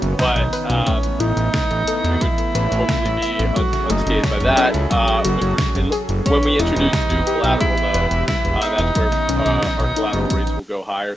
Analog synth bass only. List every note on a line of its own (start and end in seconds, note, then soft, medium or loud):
0.02 0.15 F#1 medium
0.36 0.48 B1 medium
0.69 0.82 B1 medium
1.20 1.33 A1 loud
1.37 1.49 A1 medium
1.71 1.83 A1 medium
2.04 2.17 E2 medium
2.55 2.68 A1 medium
2.72 2.84 A1 medium
3.06 3.18 A1 medium
3.39 3.52 A1 medium
3.90 4.02 F#1 loud
4.07 4.19 F#1 medium
4.40 4.53 F#1 medium
4.74 4.87 C#2 medium
5.25 5.37 F#1 loud
5.42 5.54 F#1 medium
5.75 5.88 F#1 medium
6.09 6.21 F#1 medium
6.59 6.72 E1 medium
6.76 6.89 E1 medium
7.10 7.23 E1 medium
7.44 7.56 B1 medium
7.94 8.07 E1 medium
8.11 8.24 E1 medium
8.45 8.57 E1 medium
8.79 8.91 E1 medium
9.29 9.42 B1 loud
9.46 9.59 B1 medium
9.80 9.92 B1 medium
10.13 10.26 F#1 medium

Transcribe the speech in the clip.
but um, we would hopefully be un, unscathed by that. Uh, with res- when we introduce new collateral, though, uh, that's where uh, our collateral rates will go higher.